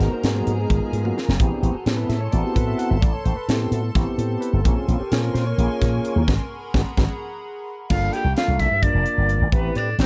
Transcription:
Already playing: tonewheel organ B3 D#4 F#4 A#4, ambient pad G#4 G#5 A#5
0.00 snare, closed hi-hat
0.13 tonewheel organ A#3 D#4 F#4 A#4
0.24 slap bass G#2, tonewheel organ A#3 B3 D#4 G#4, snare, closed hi-hat
0.37 tonewheel organ F#3 B3 D#4 F#4
0.47 slap bass G#2, closed hi-hat
0.60 tonewheel organ G#3 B3 D#4 G#4
0.69 slap bass G#1, tonewheel organ B3 D#4 F4 A#4, kick, closed hi-hat
0.93 slap bass G#2, closed hi-hat
1.05 tonewheel organ F#3 B3 D#4 F#4, high tom
1.18 snare
1.28 slap bass F#1, snare
1.39 slap bass A1, tonewheel organ B3 C4 E4 G4, ambient pad A4 A5 C6, kick, closed hi-hat
1.52 tonewheel organ D4
1.63 slap bass A1, tonewheel organ E4, closed hi-hat
1.75 tonewheel organ F#4
1.85 slap bass A2, tonewheel organ B3 C4 E4 G4, snare, closed hi-hat
1.97 tonewheel organ B4
2.09 slap bass A2, tonewheel organ E5, snare, closed hi-hat
2.20 tonewheel organ C#5
2.32 slap bass A1, tonewheel organ B3 C4 E4 F#4 D5, closed hi-hat
2.44 tonewheel organ G4
2.55 slap bass A2, tonewheel organ B4, kick, closed hi-hat
2.67 tonewheel organ E5
2.78 tonewheel organ F#5, closed hi-hat
2.90 slap bass G1, tonewheel organ E5
3.01 slap bass A1, tonewheel organ D5, kick, closed hi-hat
3.13 tonewheel organ C#5
3.24 slap bass A1, tonewheel organ C5, closed hi-hat
3.36 tonewheel organ B4
3.48 slap bass A2, tonewheel organ B3 C4 E4 G4 A4, snare, closed hi-hat
3.60 tonewheel organ G4
3.72 slap bass A2, tonewheel organ F#4, closed hi-hat
3.83 tonewheel organ B3
3.95 slap bass A1, tonewheel organ B3 C4 E4 G4, kick, snare, closed hi-hat
4.18 slap bass A2, closed hi-hat
4.41 tonewheel organ B4, closed hi-hat
4.53 slap bass G1, tonewheel organ A4
4.64 slap bass A#1, tonewheel organ C4 C#4 F4 G#4 A#4, ambient pad A#4 G#5 C6 C#6, kick, closed hi-hat
4.75 tonewheel organ G#4
4.87 slap bass A#1, tonewheel organ F4, closed hi-hat
5.00 tonewheel organ G4
5.12 slap bass A#2, tonewheel organ C4 C#4 F4 G#4 A#4, snare, closed hi-hat
5.23 tonewheel organ A#4
5.34 slap bass A#2, tonewheel organ C5, snare, closed hi-hat
5.47 tonewheel organ C#5
5.58 slap bass A#1, tonewheel organ A#3 C#4 F4 G#4, closed hi-hat
5.82 slap bass A#2, kick, snare, closed hi-hat
6.05 closed hi-hat
6.16 slap bass D#2
6.27 slap bass G#1, tonewheel organ D#4 F#4 G#4 B4, ambient pad G#4 F#5 A#5 B5, kick, snare
6.74 slap bass G#1, tonewheel organ D#4 F#4 G#4 B4, kick, snare
6.97 slap bass G#1, tonewheel organ D#4 F#4 G#4 B4, kick, snare
7.90 slap bass G1, tonewheel organ A#3 D4 F4 A4, hollow-body jazz guitar F4, flute F5, kick, crash
8.13 hollow-body jazz guitar G4, flute G5, closed hi-hat
8.24 slap bass C2
8.36 tonewheel organ A#3 D4 F4 A4, hollow-body jazz guitar F4, flute F5, snare, closed hi-hat
8.48 slap bass C2
8.59 hollow-body jazz guitar E4, flute E5, kick, snare, closed hi-hat
8.71 slap bass G2
8.83 tonewheel organ A#3 D4 F4 A#4, hollow-body jazz guitar D4, flute D5, kick, closed hi-hat
8.95 slap bass F1
9.06 closed hi-hat
9.18 slap bass G1
9.29 closed hi-hat
9.41 slap bass G#1
9.52 slap bass A1, hollow-body jazz guitar B3, tonewheel organ C4 E4 G4 B4, flute B4, kick, closed hi-hat
9.75 slap bass A2, hollow-body jazz guitar D4, flute D5, closed hi-hat
9.98 slap bass A1, tonewheel organ C4 E4 G4 C5, hollow-body jazz guitar C4, flute C5, snare, closed hi-hat

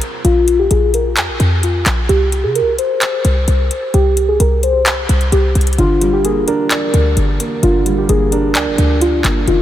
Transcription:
Already playing: synth keys A#4
0.01 closed hi-hat
0.25 808-style bass A#1, synth keys F4, closed hi-hat
0.48 closed hi-hat
0.59 synth keys G4
0.71 808-style bass A#1, synth keys G#4, closed hi-hat
0.94 synth keys A#4, closed hi-hat
1.17 808-style bass F2, clap, closed hi-hat
1.28 808-style bass A#1
1.40 808-style bass F2, closed hi-hat
1.63 synth keys F4, closed hi-hat
1.86 808-style bass A#1, clap, closed hi-hat
2.09 808-style bass C2, synth keys G4, closed hi-hat
2.32 closed hi-hat
2.44 808-style bass C3, synth keys G#4
2.55 synth keys A#4, closed hi-hat
2.61 808-style bass C2
2.78 synth keys C5, closed hi-hat
3.02 clap, closed hi-hat
3.25 808-style bass C2, closed hi-hat
3.48 808-style bass C2, closed hi-hat
3.71 closed hi-hat
3.94 808-style bass C2, synth keys G4, closed hi-hat
4.17 closed hi-hat
4.29 synth keys G#4
4.40 808-style bass C2, synth keys A#4, closed hi-hat
4.63 synth keys C5, closed hi-hat
4.86 clap, closed hi-hat
5.09 808-style bass C2, closed hi-hat
5.21 closed hi-hat
5.32 808-style bass C2, synth keys G4, closed hi-hat
5.55 808-style bass C2, closed hi-hat
5.61 closed hi-hat
5.67 closed hi-hat
5.73 closed hi-hat
5.78 808-style bass G1, grand piano D3, synth keys F4, closed hi-hat
6.01 grand piano G3, closed hi-hat
6.13 synth keys G4
6.24 grand piano A#3, synth keys G#4, closed hi-hat
6.48 grand piano D4, synth keys A#4, closed hi-hat
6.71 grand piano D5, clap, closed hi-hat
6.94 808-style bass D2, grand piano D3, closed hi-hat
7.17 808-style bass G1, closed hi-hat
7.40 grand piano A#3, closed hi-hat
7.63 808-style bass G1, grand piano D3, synth keys F4, closed hi-hat
7.86 grand piano G3, closed hi-hat
7.98 synth keys G4
8.09 808-style bass G1, grand piano A#3, synth keys G#4, closed hi-hat
8.32 grand piano D4, synth keys A#4, closed hi-hat
8.55 808-style bass D2, grand piano D5, clap, closed hi-hat
8.67 808-style bass G1
8.78 808-style bass D2, grand piano D3, closed hi-hat
9.01 synth keys F4, closed hi-hat
9.24 808-style bass G1, grand piano A#3, clap, closed hi-hat
9.47 808-style bass F1, grand piano D#3, synth keys F4, closed hi-hat

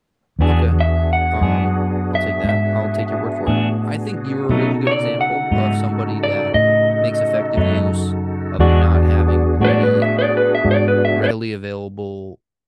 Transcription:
0.39 fingered electric bass E2, clean electric guitar E3 B3 D4 G#4, tonewheel organ B3 D4 F#4 G#4
0.80 clean electric guitar E5
1.13 clean electric guitar F#5
1.41 fingered electric bass F#2, clean electric guitar E3 B3 D4 G#4
2.15 clean electric guitar E5
2.44 fingered electric bass G#2
2.49 clean electric guitar E5
3.47 fingered electric bass A2, clean electric guitar E3 B3 D4 G#4
4.49 fingered electric bass B2, clean electric guitar B2 F#3 A3 D#4, tonewheel organ C#3 D#4 F#4 A4
4.87 clean electric guitar D5
5.21 clean electric guitar F#5
5.51 fingered electric bass G#2, clean electric guitar B2 F#3 A3 D#4
6.23 clean electric guitar D5
6.54 fingered electric bass A2, clean electric guitar D#5
7.57 fingered electric bass F#2, clean electric guitar B2 F#3 A3 D#4
8.59 fingered electric bass E2, clean electric guitar E3 G#3 D4 F#4, tonewheel organ B3 D4 F#4 G#4, tine electric piano F#4 G#4 D5
8.93 tine electric piano F#4 G#4 D5
9.27 tine electric piano F#4 G#4 D5
9.60 fingered electric bass A2, clean electric guitar E3 G#3 D4 F#4, tine electric piano F#4 G#4 D5
9.65 clean electric guitar D5
9.83 clean electric guitar B4
9.95 tine electric piano F#4 G#4 D5
10.02 clean electric guitar E5
10.19 clean electric guitar D5
10.29 tine electric piano F#4 G#4 D5
10.37 clean electric guitar B4
10.55 clean electric guitar E5
10.63 fingered electric bass G#2, tine electric piano F#4 G#4 D5
10.71 clean electric guitar D5
10.88 clean electric guitar B4
10.97 tine electric piano F#4 G#4 D5
11.05 clean electric guitar E5
11.24 clean electric guitar D5

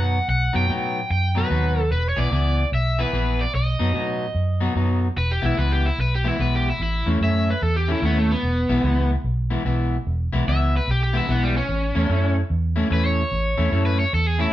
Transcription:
Already playing: fingered electric bass F#2, clean electric guitar B2 F#3 B3 D#4, overdriven electric guitar F#5
0.28 fingered electric bass B1, overdriven electric guitar F#5
0.53 fingered electric bass F#2, clean electric guitar B2 F#3 B3 D#4, overdriven electric guitar G5
0.69 fingered electric bass A2, clean electric guitar B2 F#3 B3 D#4
1.10 fingered electric bass F#2, overdriven electric guitar G5
1.35 clean electric guitar B2 F#3 B3 D#4, overdriven electric guitar B4
1.49 fingered electric bass D#2, clean electric guitar B2 F#3 B3 D#4
1.80 overdriven electric guitar A4
1.91 fingered electric bass E1, overdriven electric guitar B4
2.09 overdriven electric guitar C#5
2.16 fingered electric bass B1, clean electric guitar E3 B3 E4 G#4, overdriven electric guitar D5
2.31 fingered electric bass C#2, clean electric guitar E3 B3 E4 G#4
2.72 fingered electric bass B1, overdriven electric guitar E5
2.99 clean electric guitar E3 B3 E4 G#4, overdriven electric guitar B4
3.13 fingered electric bass A#1, clean electric guitar E3 B3 E4 G#4
3.41 overdriven electric guitar D5
3.54 fingered electric bass B1, overdriven electric guitar D#5
3.79 fingered electric bass F#2, clean electric guitar B2 F#3 B3 D#4
3.94 fingered electric bass A2, clean electric guitar B2 F#3 B3 D#4
4.35 fingered electric bass F#2
4.61 clean electric guitar B2 F#3 B3 D#4
4.75 fingered electric bass F#2, clean electric guitar B2 F#3 B3 D#4
5.16 fingered electric bass E1, overdriven electric guitar B4
5.32 overdriven electric guitar G4
5.42 fingered electric bass B1, clean electric guitar E3 G#3 B3 E4, overdriven electric guitar E4
5.57 fingered electric bass C#2, clean electric guitar E3 G#3 B3 E4, overdriven electric guitar B4
5.72 overdriven electric guitar G4
5.86 overdriven electric guitar E4
5.98 fingered electric bass B1, overdriven electric guitar B4
6.15 overdriven electric guitar G4
6.24 clean electric guitar E3 G#3 B3 E4, overdriven electric guitar E4
6.39 fingered electric bass B1, clean electric guitar E3 G#3 B3 E4, overdriven electric guitar B4
6.56 overdriven electric guitar G4
6.70 overdriven electric guitar E4
6.80 fingered electric bass A1, overdriven electric guitar E4
7.06 fingered electric bass E2, clean electric guitar A2 A3 C#4 E4
7.21 fingered electric bass F#2, clean electric guitar A2 A3 C#4 E4, overdriven electric guitar E5
7.50 overdriven electric guitar B4
7.62 fingered electric bass E2, overdriven electric guitar A4
7.76 overdriven electric guitar G4
7.88 clean electric guitar A2 A3 C#4 E4, overdriven electric guitar E4
8.02 fingered electric bass D#2, clean electric guitar A2 A3 C#4 E4, overdriven electric guitar B3
8.19 overdriven electric guitar A3
8.32 overdriven electric guitar B3
8.43 fingered electric bass E1
8.69 fingered electric bass B1, clean electric guitar E3 G#3 B3 E4
8.83 fingered electric bass C#2, clean electric guitar E3 G#3 B3 E4
9.24 fingered electric bass B1
9.50 clean electric guitar E3 G#3 B3 E4
9.65 fingered electric bass B1, clean electric guitar E3 G#3 B3 E4
10.06 fingered electric bass E1
10.33 fingered electric bass B1, clean electric guitar E3 G#3 B3 E4
10.47 fingered electric bass C#2, clean electric guitar E3 G#3 B3 E4, overdriven electric guitar E5
10.77 overdriven electric guitar B4
10.88 fingered electric bass B1, overdriven electric guitar G4
11.03 overdriven electric guitar G4
11.13 clean electric guitar E3 G#3 B3 E4, overdriven electric guitar E4
11.28 fingered electric bass B1, clean electric guitar E3 G#3 B3 E4, overdriven electric guitar B3
11.43 overdriven electric guitar G3
11.57 overdriven electric guitar C#4
11.69 fingered electric bass A1
11.95 fingered electric bass E2, clean electric guitar A2 A3 C#4 E4
12.09 fingered electric bass F#2, clean electric guitar A2 A3 C#4 E4
12.50 fingered electric bass E2
12.76 clean electric guitar A2 A3 C#4 E4
12.90 fingered electric bass E2, clean electric guitar A2 A3 C#4 E4, overdriven electric guitar B4
13.06 overdriven electric guitar C#5
13.32 fingered electric bass A1
13.57 fingered electric bass E2, clean electric guitar A2 A3 C#4 E4
13.72 fingered electric bass F#2, clean electric guitar A2 A3 C#4 E4
13.86 overdriven electric guitar B4
14.00 overdriven electric guitar C#5
14.13 fingered electric bass E2, overdriven electric guitar A4
14.27 overdriven electric guitar G#4
14.39 clean electric guitar A2 A3 C#4 E4, overdriven electric guitar E4

